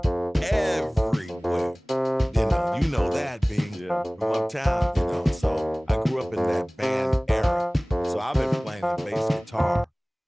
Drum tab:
HH |x-xxxxx-xxxxxxxx|xxxxxxoxx-xxxxxx|x-xxxxx-xxxxxxxx|xxxxxxoxx-xx----|
SD |--o----o------o-|--o----o-------o|ooo----o--------|o-o---ooo-ooo---|
T2 |----------------|----------------|----------------|--------------o-|
FT |----------------|----------------|----------------|---------------o|
BD |o-oo--o-------oo|o-oo--o-------oo|o-oo--o-------oo|o-oo--o---------|